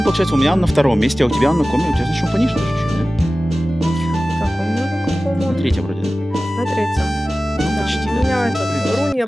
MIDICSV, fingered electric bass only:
0, 0, Header, 1, 2, 480
1, 0, Start_track
1, 0, Tempo, 628272
1, 524, Time_signature, 4, 2, 24, 8
1, 6972, End_track
2, 0, Start_track
2, 0, Title_t, "Fingered electric bass"
2, 0, Program_c, 0, 33
2, 59, Note_on_c, 0, 33, 83
2, 508, Note_off_c, 0, 33, 0
2, 522, Note_on_c, 0, 38, 82
2, 1452, Note_off_c, 0, 38, 0
2, 1481, Note_on_c, 0, 33, 91
2, 1938, Note_off_c, 0, 33, 0
2, 1962, Note_on_c, 0, 33, 84
2, 2419, Note_off_c, 0, 33, 0
2, 2441, Note_on_c, 0, 40, 84
2, 3372, Note_off_c, 0, 40, 0
2, 3398, Note_on_c, 0, 43, 90
2, 3857, Note_off_c, 0, 43, 0
2, 3895, Note_on_c, 0, 42, 76
2, 4346, Note_off_c, 0, 42, 0
2, 4362, Note_on_c, 0, 43, 77
2, 5292, Note_off_c, 0, 43, 0
2, 5328, Note_on_c, 0, 38, 87
2, 5782, Note_off_c, 0, 38, 0
2, 5810, Note_on_c, 0, 38, 87
2, 6263, Note_off_c, 0, 38, 0
2, 6289, Note_on_c, 0, 43, 84
2, 6972, Note_off_c, 0, 43, 0
2, 6972, End_track
0, 0, End_of_file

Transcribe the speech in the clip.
получается, у меня он на втором месте, а у тебя он на коме, у тебя, значит, он пониже даже чуть, да? Так, а у меня на каком На он? третьем вроде, да? На третьем. Ну, Да. почти, Ну, да. у То есть, меня ну, этот блин, Рунья